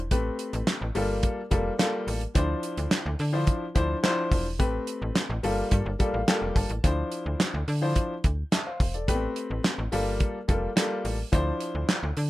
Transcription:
Already playing: E1
0.11 A1 A3 C4 G4 B4, kick, closed hi-hat
0.39 closed hi-hat
0.53 A1, closed hi-hat
0.67 snare, clap, closed hi-hat
0.81 A1
0.95 G1 G3 A#3 F4 A4, open hi-hat
1.23 kick, closed hi-hat
1.51 F1 G3 A#3 F4 A4, kick, closed hi-hat
1.79 G3 A#3 F4 A4, snare, clap, closed hi-hat
2.07 A1, open hi-hat
2.21 closed hi-hat
2.35 D2 F3 D4 E4 C5, kick, closed hi-hat
2.63 closed hi-hat
2.77 D2, closed hi-hat
2.91 snare, clap, closed hi-hat
3.06 D2
3.19 D3, open hi-hat
3.33 F3 D4 E4 C5
3.47 kick, closed hi-hat
3.75 D2 F3 D4 E4 C5, kick, closed hi-hat
4.03 F3 D4 E4 C5, snare, clap, closed hi-hat
4.31 E1, kick, open hi-hat
4.59 A1 A3 C4 G4 B4, kick, closed hi-hat
4.87 closed hi-hat
5.02 A1
5.15 snare, clap, closed hi-hat
5.30 A1
5.43 G1 G3 A#3 F4 A4, open hi-hat
5.71 G2, kick, closed hi-hat
5.86 G1
5.99 G3 A#3 F4 A4 D5, kick, closed hi-hat
6.14 A1 F5
6.28 G3 A#3 F4 A4 G5, snare, clap, closed hi-hat
6.42 F1
6.56 G1 A5, kick, open hi-hat
6.70 A1, closed hi-hat
6.84 D2 F3 D4 E4 C5, kick, closed hi-hat
7.12 closed hi-hat
7.26 D2
7.40 snare, clap, closed hi-hat
7.54 D2
7.68 D3, open hi-hat
7.82 F3 D4 E4 C5
7.96 kick, closed hi-hat
8.24 D2, kick, closed hi-hat
8.52 E5 A5, snare, clap, closed hi-hat
8.66 C5 F5
8.80 E1, kick, open hi-hat
8.94 A4 D5, closed hi-hat
9.08 A1 A3 B3 G4 B4, kick, closed hi-hat
9.15 C4
9.36 closed hi-hat
9.50 A1
9.64 snare, clap, closed hi-hat
9.78 A1
9.92 G1 G3 A#3 F4 A4, open hi-hat
10.20 kick, closed hi-hat
10.48 F1 G3 A#3 F4 A4, kick, closed hi-hat
10.76 G3 A#3 F4 A4, snare, clap, closed hi-hat
11.05 A1, open hi-hat
11.32 D2 F3 D4 E4 C5, kick, closed hi-hat
11.60 closed hi-hat
11.75 D2
11.89 snare, clap, closed hi-hat
12.03 D2
12.17 D3, open hi-hat

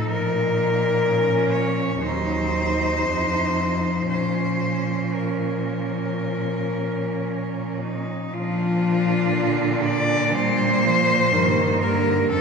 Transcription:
Already playing: A2 F3 D#4
0.09 A#2 A#4
1.04 C#4
1.52 C#5
2.01 D#2 F#3 D#4 C5
3.03 F2 F3
4.09 A#2 C#4 C5
5.14 A#4
7.82 D#4
8.33 A#2 F3 D4 F4
9.33 D3
9.84 D5
10.32 G3 A#3 C5
10.84 F3
11.32 G2 D#3 A#3
11.80 D3 A#4
12.30 F2 D3 C4 A4

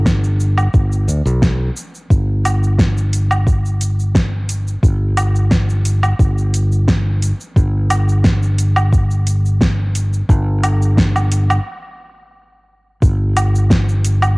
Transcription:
Already playing: G1
0.06 kick, snare, shaker
0.24 shaker
0.40 shaker
0.58 low woodblock, shaker
0.74 G1, kick, shaker
0.92 shaker
1.08 D2, shaker
1.26 B1, shaker
1.42 kick, snare, shaker
1.77 shaker
1.95 shaker
2.10 G1, kick, shaker
2.45 closed hi-hat, low woodblock, shaker
2.64 shaker
2.79 kick, snare, shaker
2.97 shaker
3.13 closed hi-hat, shaker
3.31 low woodblock, shaker
3.47 kick, shaker
3.66 shaker
3.81 closed hi-hat, shaker
4.00 shaker
4.15 kick, snare, shaker
4.49 closed hi-hat, shaker
4.68 shaker
4.83 G1, kick, shaker
5.17 closed hi-hat, low woodblock, shaker
5.36 shaker
5.51 kick, snare, shaker
5.70 shaker
5.85 closed hi-hat, shaker
6.03 low woodblock, shaker
6.19 G1, kick, shaker
6.38 shaker
6.54 closed hi-hat, shaker
6.72 shaker
6.88 kick, snare, shaker
7.22 closed hi-hat, shaker
7.40 shaker
7.56 G1, kick, shaker
7.90 closed hi-hat, low woodblock, shaker
8.09 shaker
8.24 kick, snare, shaker
8.43 shaker
8.58 closed hi-hat, shaker
8.76 low woodblock, shaker
8.93 kick, shaker
9.11 shaker
9.27 closed hi-hat, shaker
9.46 shaker
9.61 kick, snare, shaker
9.95 closed hi-hat, shaker
10.13 shaker
10.29 G1, kick, shaker
10.63 closed hi-hat, low woodblock, shaker
10.82 shaker
10.97 kick, snare, shaker
11.16 low woodblock, shaker
11.32 closed hi-hat, shaker
11.50 low woodblock, shaker
13.02 G1, kick, shaker
13.37 closed hi-hat, low woodblock, shaker
13.55 shaker
13.70 kick, snare, shaker
13.89 shaker
14.04 closed hi-hat, shaker
14.22 low woodblock, shaker

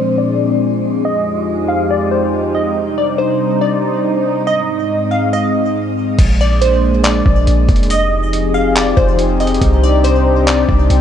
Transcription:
Already playing: A#2 F3 G#3 C4 D4 C5
0.18 D5
1.04 F2 F3 D#4 G4 D#5
1.68 F5
1.91 D5
2.11 C5
2.55 D#5
2.76 C3 G3 D4 C5
2.98 D5
3.18 C5
3.61 D5
4.47 G#2 G#3 C4 D#5
5.11 F5
5.33 D#5
6.19 A#1 G#3 A#3 D4, kick, closed hi-hat, crash
6.41 D5
6.61 C5, closed hi-hat
7.04 D5, clap, closed hi-hat
7.26 A#1, kick
7.47 A#1, closed hi-hat
7.69 F1, kick, closed hi-hat
7.76 closed hi-hat
7.83 closed hi-hat
7.90 F3 C4 D#4 G4 G#4 D#5, closed hi-hat
8.33 closed hi-hat
8.54 F5
8.76 D5, clap, closed hi-hat
8.97 F1 C5, kick
9.19 closed hi-hat
9.40 D#5, closed hi-hat
9.47 closed hi-hat
9.54 closed hi-hat
9.61 C2 C3 D4, kick, closed hi-hat
9.84 D5
10.04 C5, closed hi-hat
10.47 D5, clap, closed hi-hat
10.69 C2, kick
10.90 C2, closed hi-hat

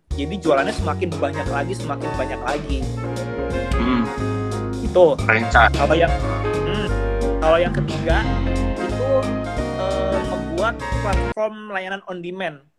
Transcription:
0.10 D#2 D#3 C#4 F#4 A#4, kick, open hi-hat
0.44 D#3 C#4 F4 F#4 A#4, closed hi-hat
0.56 snare
0.66 snare, open hi-hat
0.78 F#2 F#3 E4 G#4 A#4, kick, open hi-hat
1.11 F#3 C#4 E4 G#4 A#4, cross-stick, closed hi-hat
1.33 G#4 C5 C#5 A#5, open hi-hat
1.45 A#1 A#3 C#4 F4 G#4 C5, kick, open hi-hat
1.79 A#3 C#4 G#4 C5, closed hi-hat
2.00 D#4 F#4 A4 C#5 D#5 A5, open hi-hat
2.13 F1 F3 D#4 A4 C#5, kick, open hi-hat
2.48 F3 D#4 A4 C#5, cross-stick, snare, closed hi-hat
2.69 kick, open hi-hat
2.82 A#1 A#3 C#4 G#4 C5, kick, open hi-hat
2.97 A4
3.02 G#3 C#4 F4 G#4 A#4 C5
3.15 A#3 C#4 G#4 C5, closed hi-hat
3.37 B1 C#4 F4 G#4 C5
3.50 F1 G#3 A#3 C#4 F4 G#4 C5, kick, open hi-hat
3.71 F3 C4 C#4 G#4, kick, ride
3.83 A#3 C#4 G#4 C5
4.05 F#4 C5 F5 A#5, muted upright bass stroke, open hi-hat
4.17 G#1 G#2 F#3 C4 D#4 F4 G#4, kick, open hi-hat
4.50 G#2 F#3 C4 F4 F#4 A#4, closed hi-hat
4.73 open hi-hat
4.85 D#2 G#2 F#3 C4 F4, kick, open hi-hat
5.18 G#2 F#3 C4 F4, cross-stick, closed hi-hat
5.39 D#4 C5 C#5 F5, open hi-hat
5.52 C#2 C#3 F3 C4 D#4, kick, open hi-hat
5.74 G#3 D#4 F4 C5, snare, ride
5.86 C#3 F3 C4 D#4
6.07 D#4 C5 C#5 F5, kick, open hi-hat
6.19 G#1 C#3 F3 G#3 C4 D#4 F4 C#5, kick, open hi-hat
6.44 F3 C4 D#4 G#4
6.53 F#1 C#3 F3 C4 D#4, cross-stick, closed hi-hat
6.74 open hi-hat
6.87 G1 G2 F3 G3 A#3 C#4 F4 A#4, kick, open hi-hat
7.20 G2 F3 A#3 C#4 F4 G4, closed hi-hat
7.42 E4 A#4 C5 F#5, open hi-hat
7.54 F#1 F#2 E3 A#3 C4
7.66 mid tom
7.77 mid tom
7.88 F#1 F#2 E3 A#3 C4, snare
8.09 kick, crash
8.22 F1 F2 D#3 G#3 C4 D#4 G#4 C5 F5, kick
8.45 G#3 D#4 F4 C5
8.55 F2 D#3 G#3 C4, closed hi-hat
8.76 G#3 C4 D#4 F4 G#4 C5 F5, muted upright bass stroke, open hi-hat
8.89 G#1 F2 D#3 G#3 C4 F4 G#4 D#5, kick, open hi-hat
9.22 F2 D#3 G#3 C4 D#4 G#4, cross-stick, closed hi-hat
9.44 D#4 G#4 C5 F5, open hi-hat
9.56 C2 C3 F#3 A#3 C4 D4 D#4 F#4 A#4 D#5, kick, open hi-hat
9.90 C3 F#3 A#3 D#4, closed hi-hat
10.11 A3 C#4 D#4 F#4 B4 C#5 A5, open hi-hat
10.24 B1 B2 A3 C#4 D#4, kick, open hi-hat
10.57 B2 A3 C#4 D#4, cross-stick, closed hi-hat
10.78 B1 G#4 C5 C#5 A#5, open hi-hat
10.91 A#1 A#3 C#4 G#4 C5, kick, open hi-hat
11.13 G#3 C#4 F4 A#4 C5, kick, ride
11.25 A#3 C#4 G#4 C5 C#5 A#5

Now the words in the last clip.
jadi jualannya semakin banyak lagi semakin banyak lagi hmm. itu kalau yang hmm. Hmm, kalau yang ketiga itu uh, ngebuat platform layanan on demand.